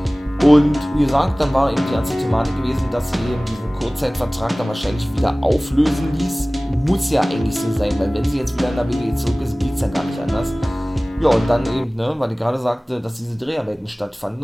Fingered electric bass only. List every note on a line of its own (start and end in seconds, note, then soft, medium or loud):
0.00 0.15 F#1 loud
0.26 0.80 G#1 medium
0.94 1.33 F#1 medium
1.42 1.70 G#1 medium
2.45 2.88 F#1 loud
2.98 3.53 E1 medium
3.67 4.05 F#1 medium
4.15 4.42 E1 medium
4.84 5.11 B1 medium
5.18 5.60 C#2 loud
5.71 6.25 B1 medium
6.39 6.78 G#1 medium
6.88 7.15 B1 medium
7.90 8.33 C#2 loud
8.44 8.98 B1 medium
9.12 9.51 C#2 medium
9.61 9.88 B1 medium
10.28 10.56 E1 medium
10.63 11.06 F#1 loud
11.17 11.71 G#1 medium